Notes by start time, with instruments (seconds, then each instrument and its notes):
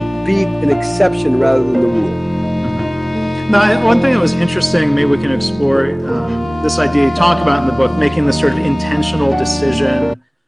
Already playing: felt piano A#1 F4 D5, double bass A#1, cello F3, violin D4
0.02 felt piano F3
0.36 felt piano D5
0.71 felt piano F4 F5
1.06 felt piano F3
1.40 felt piano F4 A#4
1.74 double bass F1, felt piano F2 C5, cello F3, violin D#4
2.08 felt piano A3
2.43 felt piano D#5
2.78 felt piano F4 D#5
3.15 felt piano A3
3.52 felt piano F4
3.87 felt piano F2 C5
4.25 felt piano A3
4.61 felt piano D#5
4.98 cello A3, felt piano F4
5.35 cello G3, felt piano A3
5.73 cello F3, felt piano F4 A4
6.09 felt piano D#2 A#4, double bass D#2, cello F3, violin F4
6.45 cello D#3, felt piano A#3
6.83 cello F#3, felt piano F5
7.17 felt piano F#3 D5
7.54 felt piano A#3
7.89 felt piano F#3
8.25 felt piano D#2 D#5, violin D#4
8.61 felt piano A#3
8.97 felt piano F5
9.31 violin D4, felt piano F#4 F#5
9.66 felt piano A#3
9.85 felt piano D5
10.00 felt piano F#4 A#4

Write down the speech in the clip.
beef an exception rather than the rule. Mm-hmm. Now, one thing that was interesting, maybe we can explore um, this idea you talk about in the book, making this sort of intentional decision,